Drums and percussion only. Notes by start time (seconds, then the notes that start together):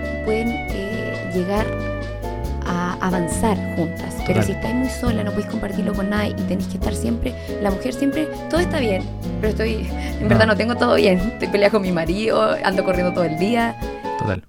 0.03 snare, shaker
0.26 snare
0.46 kick, snare, shaker
0.68 kick, cross-stick, snare, shaker
0.90 snare, shaker
1.13 cross-stick, snare
1.34 kick, snare, shaker
1.56 kick, snare, shaker
1.78 snare, shaker
2.01 cross-stick, snare
2.22 kick, snare, shaker
2.44 kick, snare, shaker
2.66 cross-stick, snare, shaker
2.89 snare
3.10 kick, snare, shaker
3.31 kick, cross-stick, snare, shaker
3.53 snare, shaker
3.75 snare
3.96 kick, snare, shaker
4.18 kick, cross-stick, snare, shaker
4.40 snare, shaker
4.63 cross-stick, snare
4.84 kick, snare, shaker
5.06 kick, snare, shaker
5.28 snare, shaker
5.50 cross-stick, snare
5.72 kick, snare, shaker
5.94 kick, snare, shaker
6.16 cross-stick, snare, shaker
6.38 snare, shaker
6.60 kick, snare, shaker
6.82 kick, cross-stick, snare, shaker
7.04 snare, shaker
7.26 snare
7.47 kick, snare, shaker
7.69 kick, cross-stick, snare, shaker
7.91 snare, shaker
8.12 cross-stick, snare, shaker
8.34 kick, snare, shaker
8.56 kick, snare, shaker
8.78 snare, shaker
8.99 cross-stick, snare
9.22 kick, snare, shaker
9.43 kick, snare, shaker
9.65 cross-stick, snare, shaker
9.86 snare, shaker
10.08 kick, snare, shaker
10.31 kick, cross-stick, snare, shaker
10.53 snare, shaker
10.76 snare
10.97 kick, snare, shaker
11.19 kick, cross-stick, snare, shaker
11.41 snare, shaker
11.63 cross-stick, snare
11.85 kick, snare, shaker
12.06 kick, snare, shaker
12.28 snare, shaker
12.51 cross-stick, snare
12.71 kick, snare, shaker
12.93 kick, snare, shaker
13.16 cross-stick, snare, shaker
13.37 snare, shaker
13.60 kick, snare, shaker
13.81 kick, cross-stick, snare, shaker
14.03 snare, shaker
14.26 snare